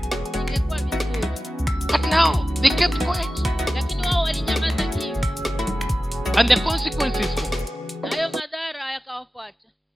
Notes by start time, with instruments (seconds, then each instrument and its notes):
Already playing: ambient pad E3 B4 F#5, analog synth pad B3 C#4 F#4 G#4
0.03 synth bell G#5, closed hi-hat
0.11 sub bass E1, synth stab G#3 C#4 F#4, synth bell G#5, snare
0.25 synth bell G#5, closed hi-hat
0.34 sub bass E1, synth stab G#3 C#4 F#4, open hi-hat
0.48 finger snap
0.56 sub bass C#2, analog synth pad E3 C#4, ambient pad C#4, kick, closed hi-hat, shaker
0.70 shaker
0.77 ambient pad G#4, open hi-hat
0.92 sub bass G#1, synth stab B3 D#4 E4 F#4, shaker
1.00 snare, shaker
1.14 finger snap, shaker
1.22 sub bass C#2, synth stab B3 D#4 E4 F#4, open hi-hat, high conga
1.36 closed hi-hat, shaker
1.41 ambient pad D#4
1.45 closed hi-hat, shaker
1.59 sub bass C#2, shaker
1.67 synth bell E6, finger snap, kick, open hi-hat
1.81 closed hi-hat, shaker
1.89 sub bass C#2, snare, shaker
2.03 synth stab B3 D#4 E4 F#4, synth bell B5, closed hi-hat, shaker
2.11 sub bass C#2, synth bell B5, open hi-hat, high conga
2.25 synth bell B5, finger snap, shaker
2.34 sub bass C#2, synth bell B5, kick, closed hi-hat, shaker
2.48 shaker
2.56 open hi-hat
2.70 sub bass G#1, synth stab B3 D#4 E4 F#4, shaker
2.78 snare, shaker
2.92 synth bell E6, finger snap, shaker
3.00 sub bass C#2, synth stab B3 D#4 E4 F#4, open hi-hat, high conga
3.14 kick, closed hi-hat, shaker
3.23 synth bell C#6, closed hi-hat, shaker
3.37 sub bass C#2, open hi-hat, shaker
3.45 synth stab B3 D#4 E4 F#4, synth bell B5, finger snap, kick, open hi-hat
3.59 synth stab B3 D#4 E4 F#4, closed hi-hat, shaker
3.67 sub bass C#2, snare, shaker
3.81 closed hi-hat, shaker
3.89 sub bass F#1, analog synth pad A3 C#4 G#4, ambient pad F#4, open hi-hat
4.03 finger snap, shaker
4.12 sub bass F#1, kick, closed hi-hat, shaker
4.26 shaker
4.31 ambient pad C#5, open hi-hat
4.48 sub bass C#2, synth stab A3 E4 F#4, shaker
4.56 ambient pad G#5, snare, shaker
4.70 finger snap, shaker
4.78 sub bass F#1, synth stab A3 E4 F#4, open hi-hat, high conga
4.92 closed hi-hat, shaker
5.01 closed hi-hat, shaker
5.15 sub bass F#1, shaker
5.23 synth bell E6, finger snap, kick, open hi-hat
5.37 closed hi-hat, shaker
5.45 sub bass F#1, snare, shaker
5.59 synth stab A3 E4 F#4, synth bell B5, closed hi-hat, shaker
5.67 sub bass E1, ambient pad E3, analog synth pad B3 F#4, synth bell B5, open hi-hat, high conga
5.81 synth bell B5, finger snap, shaker
5.89 sub bass E1, synth bell B5, kick, closed hi-hat, shaker
6.03 ambient pad B4, shaker
6.12 open hi-hat
6.26 sub bass B1, synth stab G#3 C#4 F#4, ambient pad F#5, shaker
6.34 snare, shaker
6.48 finger snap, closed hi-hat, shaker
6.56 sub bass E1, synth stab G#3 C#4 F#4, open hi-hat, high conga
6.70 synth bell G#5, kick, closed hi-hat, shaker
6.78 synth bell G#5, closed hi-hat, shaker
6.92 sub bass E1, open hi-hat, shaker
7.00 synth stab G#3 C#4 F#4, synth bell G#5, finger snap, open hi-hat
7.14 synth stab G#3 C#4 F#4, synth bell G#5, closed hi-hat, shaker
7.22 sub bass E1, synth bell G#5, snare, shaker
7.37 synth bell G#5, snare, closed hi-hat, shaker
7.45 sub bass E1, open hi-hat
7.52 snare
7.59 shaker
7.67 analog synth pad C#3 E3 C#4 F#4 G#4 B4, ambient pad C#4, closed hi-hat
7.89 open hi-hat
8.03 synth stab B3 C#4 D#4 E4 F#4, ambient pad G#4
8.11 snare
8.33 synth stab B3 C#4 D#4 E4 F#4, ambient pad D#4, open hi-hat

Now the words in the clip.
singekuwa vizuri. But now they kept quiet lakini wao walinyamaza kimya. And the consequences followed. Na hayo madhara yakawafuata.